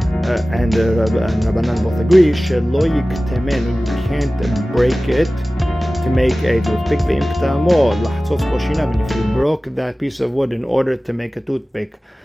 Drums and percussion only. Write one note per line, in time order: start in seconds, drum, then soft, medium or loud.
0.01 kick loud
0.01 closed hi-hat medium
0.24 snare soft
0.37 closed hi-hat medium
0.57 kick medium
0.72 snare loud
0.72 closed hi-hat medium
1.07 closed hi-hat medium
1.28 snare soft
1.42 kick loud
1.42 closed hi-hat medium
1.64 snare medium
1.77 closed hi-hat medium
2.11 snare loud
2.11 closed hi-hat medium
2.33 snare medium
2.46 closed hi-hat medium
2.81 kick loud
2.81 closed hi-hat medium
3.16 closed hi-hat medium
3.36 kick loud
3.51 snare loud
3.51 closed hi-hat loud
3.86 snare soft
3.86 closed hi-hat medium
4.06 kick medium
4.21 closed hi-hat medium
4.43 snare soft
4.56 closed hi-hat medium
4.77 snare soft
4.90 snare loud
4.90 closed hi-hat medium
5.12 snare medium
5.25 closed hi-hat medium
5.45 closed hi-hat soft
5.60 kick loud
5.60 closed hi-hat medium
5.81 snare medium
5.95 closed hi-hat medium
6.15 kick medium
6.29 snare loud
6.29 closed hi-hat medium
6.64 closed hi-hat medium
6.86 snare soft
6.99 kick loud
6.99 closed hi-hat medium
7.21 snare medium
7.35 closed hi-hat medium
7.69 snare loud
7.69 closed hi-hat medium
7.91 snare medium
8.05 closed hi-hat medium
8.39 kick loud
8.39 closed hi-hat medium
8.74 closed hi-hat medium
8.94 kick loud
9.09 snare loud
9.09 closed hi-hat medium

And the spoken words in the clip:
uh, and, uh, and Rabbanan both agree. You can't break it to make a toothpick. And if you broke that piece of wood in order to make a toothpick,